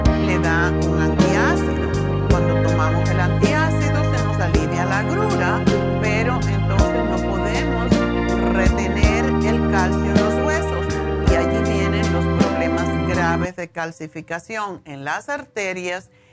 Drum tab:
CC |x-----|------|------|------|
HH |-xxxxx|xxxxxx|xxxxxx|xxxxxx|
SD |---o--|---o--|--oo--|--oo--|
BD |o-----|o-----|o-----|o----o|

CC |------|------|
HH |xxxxxx|xxxxxx|
SD |---o--|--oo--|
BD |o-----|o-----|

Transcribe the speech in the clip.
Le da un antiácido. Cuando tomamos el antiácido se nos alivia la grura, pero entonces no podemos retener el calcio en los huesos y allí vienen los problemas graves de calcificación en las arterias